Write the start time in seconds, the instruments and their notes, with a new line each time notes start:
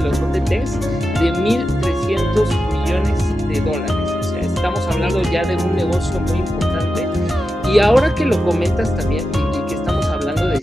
Already playing: ambient pad C#3 F4, tine electric piano G#3 C#4 D#4 F4, harp F4 C#5 G#5
0.00 fingered electric bass C#2, harp F5
0.11 tine electric piano G#3 C#4 D#4 F4, high bongo, cabasa
0.34 cabasa
0.47 fingered electric bass G#1, harp G#5, kick, closed hi-hat, mid tom, cabasa
0.66 closed hi-hat, cabasa
0.81 harp C#5, cabasa
1.01 closed hi-hat, mid tom, cabasa
1.13 fingered electric bass C#2, tine electric piano G#3 C#4 D#4 F4, harp F4, clean electric guitar F5, kick, closed hi-hat, cabasa
1.35 harp F5, closed hi-hat, cabasa
1.49 mid tom, high bongo, cabasa
1.68 fingered electric bass C#2, closed hi-hat, cabasa
1.83 clean electric guitar C#5, harp G#5, kick, closed hi-hat, cabasa
2.03 closed hi-hat, mid tom, cabasa
2.17 fingered electric bass G#1, clean electric guitar C5, harp C#5, cabasa
2.36 closed hi-hat, high bongo, cabasa
2.51 harp F4, clean electric guitar G#4, kick, snare, closed hi-hat, mid tom, cabasa
2.71 fingered electric bass C#2, harp F5, closed hi-hat, cabasa
2.84 tine electric piano G#3 C#4 D#4 F4, cabasa
3.05 closed hi-hat, mid tom, cabasa
3.20 fingered electric bass G#1, harp G#5, kick, closed hi-hat, cabasa
3.39 closed hi-hat, cabasa
3.54 harp C#5, mid tom, cabasa
3.73 closed hi-hat, cabasa
3.86 fingered electric bass F2, ambient pad D#3 G#3, tine electric piano G#3 C4 D#4 F4 G4, harp D#4, clean electric guitar D#5, kick, closed hi-hat, cabasa
4.08 harp D#5, closed hi-hat, cabasa
4.22 mid tom, cabasa
4.41 fingered electric bass F2, cabasa
4.56 clean electric guitar C5, harp F5, kick, closed hi-hat, cabasa
4.76 closed hi-hat, mid tom, cabasa
4.90 fingered electric bass C2, clean electric guitar A#4, harp C5, cabasa
5.10 closed hi-hat, high bongo, cabasa
5.25 harp D#4, clean electric guitar G#4, kick, snare, closed hi-hat, mid tom, cabasa
5.44 fingered electric bass F2, harp D#5, closed hi-hat, cabasa
5.57 tine electric piano G#3 C4 D#4 F4 G5, high bongo, cabasa
5.78 mid tom, cabasa
5.93 fingered electric bass F1, harp F5, kick, closed hi-hat, cabasa
6.12 closed hi-hat, cabasa
6.27 harp C5, mid tom, cabasa
6.47 closed hi-hat, cabasa
6.59 fingered electric bass F2, tine electric piano G#3 C4 D#4 F4 G4, harp D#4, clean electric guitar D#5, kick, closed hi-hat, cabasa
6.80 harp D#5, closed hi-hat, mid tom, cabasa
6.95 high bongo, cabasa
7.14 fingered electric bass F2, closed hi-hat, cabasa
7.29 clean electric guitar C5, harp F5, kick, closed hi-hat, mid tom, cabasa
7.49 closed hi-hat, cabasa
7.63 fingered electric bass C2, harp C5, clean electric guitar D#5, cabasa
7.83 closed hi-hat, mid tom, high bongo, cabasa
7.97 harp D#4, clean electric guitar C5, kick, snare, closed hi-hat, cabasa
8.17 fingered electric bass F2, harp D#5, closed hi-hat, cabasa
8.30 tine electric piano G#3 C4 D#4 F4 G4, mid tom, cabasa
8.51 closed hi-hat, cabasa
8.65 fingered electric bass F1, harp F5, kick, closed hi-hat, cabasa
8.85 closed hi-hat, mid tom, cabasa
9.00 harp C5, cabasa
9.19 closed hi-hat, cabasa
9.32 fingered electric bass C#2, ambient pad C#3, tine electric piano G#3 C#4 D#4 F4, harp F4, clean electric guitar C#5, kick, closed hi-hat, mid tom, cabasa
9.53 harp F5, closed hi-hat, cabasa
9.69 cabasa
9.87 fingered electric bass C#2, clean electric guitar D#5, mid tom, cabasa
10.02 harp G#5, kick, closed hi-hat, cabasa
10.21 closed hi-hat, cabasa
10.36 fingered electric bass G#1, harp C#5, clean electric guitar F5, mid tom, cabasa
10.55 closed hi-hat, high bongo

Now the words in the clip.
los OTTs de 1.300 millones de dólares. O sea, estamos hablando ya de un negocio muy importante. Y ahora que lo comentas también y, que estamos hablando de